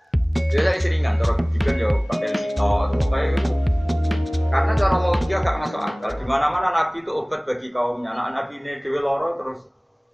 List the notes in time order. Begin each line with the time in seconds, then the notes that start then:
0.13 D#2, kick
0.35 C#5, low bongo, shaker
0.50 C#5, shaker
0.58 snare
0.73 shaker
0.80 D#2, shaker
1.24 kick, shaker
1.39 low bongo
1.61 kick, snare
1.68 C#5, low bongo, shaker
1.90 C#4, kick
1.99 G#4
2.12 D#5, low bongo, shaker
2.27 B4, shaker
2.34 snare
2.40 D#5
2.49 shaker
2.56 C#2, shaker
2.66 F5
2.71 kick
2.93 low bongo
3.00 kick, shaker
3.37 snare
3.45 low bongo, shaker
3.67 D#2 D#4, kick
3.76 A#4
3.89 C#5, low bongo, shaker
3.93 F#5
4.04 shaker
4.11 snare
4.26 shaker
4.33 D#2, shaker
4.77 kick, shaker
4.92 low bongo
5.14 kick, snare
5.21 low bongo, shaker
5.43 G#3, kick
5.61 B4
5.65 low bongo, shaker
5.80 shaker
5.87 snare
6.02 shaker
6.09 G#1, shaker
6.24 kick
6.46 low bongo
6.53 kick, shaker
6.90 snare
6.97 D#1, low bongo, shaker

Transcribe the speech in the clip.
Ya saya seringan, cara budikan ya pentil sitok, pokoknya itu Karena cara logika gak masuk akal. Di mana-mana Nabi itu obat bagi kaumnya. Anak Nabi ini dewi loro terus